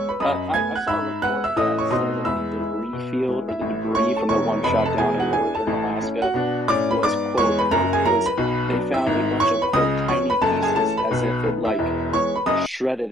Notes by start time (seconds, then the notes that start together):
0.09 B4 B5
0.20 F#2 D#5 B5 D#6
0.53 A3 B3 B4 G#5 G#6
0.75 F#5 F#6
0.88 G#2 E5 B5 E6
1.22 G#3 B3 B4 F#5 F#6
1.44 E5 E6
1.56 A2 E3 C#4 A4 D#5 D#6
1.78 C#5 C#6
1.90 B2 A3 C4 D#4 F#4 D#5 C6 D#6
2.25 E2 G#3 E5 B5 E6
2.59 G#3 B3 E4
2.93 B2
3.28 G#3 B3 E4
3.49 E4 E5
3.61 A1 A2
3.95 A3 C#4 E4 C#5 C#6
4.17 A4 A5
4.29 E1 E2 C#5 C#6
4.63 F1 F2 B4 B5
4.86 A4 A5
4.98 E1 E2 G#4 G#5
5.20 F#4 F#5
5.32 B3 D4 E4 G#4 G#5
5.55 A4 A5
5.67 A1 A2
6.01 A3 C#4 E4
6.22 F#4 F#5
6.34 B2 D4
6.68 A2 C#4 D5 D6
6.91 B4 B5
7.03 G#2 B3 D5 D6
7.37 E2 G#3 C#5 C#6
7.59 B4 B5
7.71 F#1 F#2 A#4 A#5
7.93 G#4 G#5
8.05 F#3 C#4 E4 A#4 A#5
8.26 B4 B5
8.37 B1 B2
8.72 F#3 B3 D4
8.94 E4 E5
9.06 G#1 G#2
9.40 E3 B3 E4 C#5 C#6
9.62 B4 B5
9.73 C#2 C#3 D#5 D#6
10.08 F3 B3 C#4 C#5 C#6
10.30 B4 B5
10.41 F#1 F#2 A4 A5
10.63 G#4 G#5
10.76 E3 A3 C#4 A4 A5
10.97 B4 B5
11.11 B1 B2
11.44 D#3 A3 B3
11.65 E4 E5
11.79 E1 E2
12.13 E3 G#3 B3 C#5 C#6
12.36 B4 B5
12.46 F#1 F#2 D#5 D#6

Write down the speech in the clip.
Uh, I, I saw a report that said that the debris field or the debris from the one shot down in northern Alaska was quote broke was they found a bunch of quote tiny pieces as if it like shredded